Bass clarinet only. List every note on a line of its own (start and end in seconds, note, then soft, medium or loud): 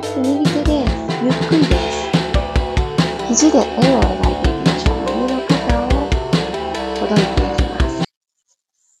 0.03 0.37 G2 loud
0.45 0.62 G2 medium
0.66 0.83 G2 loud
0.87 1.04 D2 medium
1.08 1.26 D3 medium
1.29 1.47 D2 medium
1.72 2.06 D2 loud
2.14 2.31 D2 loud
2.34 2.52 D2 loud
2.56 2.73 D2 loud
2.77 2.94 D3 medium
2.98 3.15 D2 loud
3.19 3.42 C2 loud
3.40 3.74 D2 loud
3.82 3.99 D2 loud
4.02 4.19 D2 loud
4.24 4.41 D2 loud
4.45 4.62 D3 loud
4.66 4.83 D2 loud
4.86 5.38 C2 loud
5.50 5.67 C2 loud
5.70 5.87 C2 loud
5.91 6.08 C2 loud
6.12 6.29 C3 loud
6.34 6.51 C2 loud
6.55 6.72 D2 loud
6.76 7.10 C2 loud
7.18 7.35 C2 loud
7.37 7.55 C2 loud
7.59 7.76 C2 loud
7.80 7.97 C3 loud
8.01 8.05 C2 medium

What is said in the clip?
で右手でゆっくりです。肘で円を描いていきましょう。右の肩をほどいていきます。